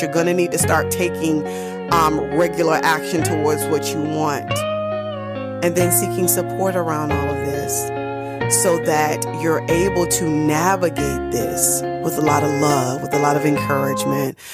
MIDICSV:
0, 0, Header, 1, 4, 480
1, 0, Start_track
1, 0, Key_signature, -5, "major"
1, 0, Tempo, 863309
1, 338, Time_signature, 6, 3, 24, 8
1, 7927, End_track
2, 0, Start_track
2, 0, Title_t, "Electric slide guitar"
2, 0, Program_c, 0, 29
2, 0, Note_on_c, 0, 73, 92
2, 143, Note_off_c, 0, 73, 0
2, 354, Note_on_c, 0, 70, 79
2, 1069, Note_off_c, 0, 70, 0
2, 1071, Note_on_c, 0, 68, 74
2, 1784, Note_off_c, 0, 68, 0
2, 1791, Note_on_c, 0, 68, 57
2, 2240, Note_off_c, 0, 68, 0
2, 2507, Note_on_c, 0, 75, 82
2, 2868, Note_off_c, 0, 75, 0
2, 2868, Note_on_c, 0, 73, 82
2, 3020, Note_off_c, 0, 73, 0
2, 3229, Note_on_c, 0, 65, 66
2, 3685, Note_off_c, 0, 65, 0
2, 3952, Note_on_c, 0, 68, 69
2, 4674, Note_off_c, 0, 68, 0
2, 4677, Note_on_c, 0, 70, 79
2, 5387, Note_off_c, 0, 70, 0
2, 5393, Note_on_c, 0, 70, 79
2, 5904, Note_off_c, 0, 70, 0
2, 6105, Note_on_c, 0, 65, 74
2, 6821, Note_on_c, 0, 68, 82
2, 6842, Note_off_c, 0, 65, 0
2, 7043, Note_off_c, 0, 68, 0
2, 7063, Note_on_c, 0, 65, 78
2, 7127, Note_off_c, 0, 65, 0
2, 7300, Note_on_c, 0, 68, 77
2, 7547, Note_off_c, 0, 68, 0
2, 7547, Note_on_c, 0, 72, 82
2, 7927, Note_off_c, 0, 72, 0
2, 7927, End_track
3, 0, Start_track
3, 0, Title_t, "Clean electric guitar"
3, 0, Program_c, 1, 27
3, 0, Note_on_c, 1, 49, 57
3, 0, Note_on_c, 1, 65, 54
3, 95, Note_on_c, 1, 60, 46
3, 330, Note_off_c, 1, 49, 0
3, 332, Note_on_c, 1, 54, 64
3, 334, Note_off_c, 1, 65, 0
3, 336, Note_on_c, 1, 66, 52
3, 383, Note_off_c, 1, 60, 0
3, 572, Note_on_c, 1, 61, 46
3, 802, Note_off_c, 1, 66, 0
3, 809, Note_on_c, 1, 66, 52
3, 1045, Note_off_c, 1, 61, 0
3, 1047, Note_on_c, 1, 61, 48
3, 1281, Note_off_c, 1, 66, 0
3, 1287, Note_on_c, 1, 66, 52
3, 1521, Note_off_c, 1, 61, 0
3, 1528, Note_on_c, 1, 61, 46
3, 1770, Note_off_c, 1, 54, 0
3, 1770, Note_off_c, 1, 66, 0
3, 1770, Note_on_c, 1, 44, 58
3, 1774, Note_on_c, 1, 65, 57
3, 1818, Note_off_c, 1, 61, 0
3, 2011, Note_on_c, 1, 61, 51
3, 2245, Note_off_c, 1, 65, 0
3, 2252, Note_on_c, 1, 65, 53
3, 2484, Note_off_c, 1, 44, 0
3, 2491, Note_on_c, 1, 44, 63
3, 2541, Note_off_c, 1, 61, 0
3, 2541, Note_off_c, 1, 65, 0
3, 2734, Note_on_c, 1, 66, 49
3, 2977, Note_on_c, 1, 60, 47
3, 3215, Note_off_c, 1, 44, 0
3, 3216, Note_off_c, 1, 66, 0
3, 3220, Note_on_c, 1, 46, 64
3, 3223, Note_on_c, 1, 65, 51
3, 3265, Note_off_c, 1, 60, 0
3, 3464, Note_on_c, 1, 61, 47
3, 3697, Note_off_c, 1, 65, 0
3, 3704, Note_on_c, 1, 65, 52
3, 3945, Note_off_c, 1, 61, 0
3, 3947, Note_on_c, 1, 61, 47
3, 4186, Note_off_c, 1, 65, 0
3, 4193, Note_on_c, 1, 65, 54
3, 4426, Note_off_c, 1, 61, 0
3, 4428, Note_on_c, 1, 61, 52
3, 4667, Note_off_c, 1, 46, 0
3, 4672, Note_off_c, 1, 65, 0
3, 4674, Note_on_c, 1, 46, 67
3, 4678, Note_on_c, 1, 66, 55
3, 4910, Note_off_c, 1, 61, 0
3, 4912, Note_on_c, 1, 61, 50
3, 5147, Note_off_c, 1, 66, 0
3, 5154, Note_on_c, 1, 66, 54
3, 5386, Note_off_c, 1, 61, 0
3, 5388, Note_on_c, 1, 61, 51
3, 5621, Note_off_c, 1, 66, 0
3, 5628, Note_on_c, 1, 66, 50
3, 5864, Note_off_c, 1, 61, 0
3, 5866, Note_on_c, 1, 61, 46
3, 6103, Note_off_c, 1, 66, 0
3, 6104, Note_off_c, 1, 46, 0
3, 6107, Note_on_c, 1, 49, 63
3, 6111, Note_on_c, 1, 65, 54
3, 6338, Note_off_c, 1, 61, 0
3, 6340, Note_on_c, 1, 60, 56
3, 6574, Note_off_c, 1, 65, 0
3, 6580, Note_on_c, 1, 65, 57
3, 6819, Note_off_c, 1, 60, 0
3, 6821, Note_on_c, 1, 60, 51
3, 7053, Note_off_c, 1, 65, 0
3, 7059, Note_on_c, 1, 65, 55
3, 7295, Note_off_c, 1, 60, 0
3, 7297, Note_on_c, 1, 60, 50
3, 7537, Note_off_c, 1, 49, 0
3, 7539, Note_on_c, 1, 56, 67
3, 7542, Note_on_c, 1, 72, 50
3, 7587, Note_off_c, 1, 65, 0
3, 7783, Note_on_c, 1, 68, 50
3, 7927, Note_off_c, 1, 56, 0
3, 7927, Note_off_c, 1, 60, 0
3, 7927, Note_off_c, 1, 68, 0
3, 7927, Note_off_c, 1, 72, 0
3, 7927, End_track
4, 0, Start_track
4, 0, Title_t, "Double bass"
4, 0, Program_c, 2, 43
4, 0, Note_on_c, 2, 32, 71
4, 315, Note_off_c, 2, 32, 0
4, 334, Note_on_c, 2, 30, 82
4, 1030, Note_off_c, 2, 30, 0
4, 1054, Note_on_c, 2, 37, 70
4, 1751, Note_off_c, 2, 37, 0
4, 1771, Note_on_c, 2, 32, 82
4, 2470, Note_off_c, 2, 32, 0
4, 2494, Note_on_c, 2, 32, 78
4, 3194, Note_off_c, 2, 32, 0
4, 3218, Note_on_c, 2, 34, 73
4, 3922, Note_off_c, 2, 34, 0
4, 3943, Note_on_c, 2, 41, 73
4, 4646, Note_off_c, 2, 41, 0
4, 4672, Note_on_c, 2, 34, 79
4, 5366, Note_off_c, 2, 34, 0
4, 5389, Note_on_c, 2, 37, 76
4, 6080, Note_off_c, 2, 37, 0
4, 6103, Note_on_c, 2, 37, 83
4, 6797, Note_off_c, 2, 37, 0
4, 6821, Note_on_c, 2, 32, 77
4, 7518, Note_off_c, 2, 32, 0
4, 7541, Note_on_c, 2, 32, 77
4, 7927, Note_off_c, 2, 32, 0
4, 7927, End_track
0, 0, End_of_file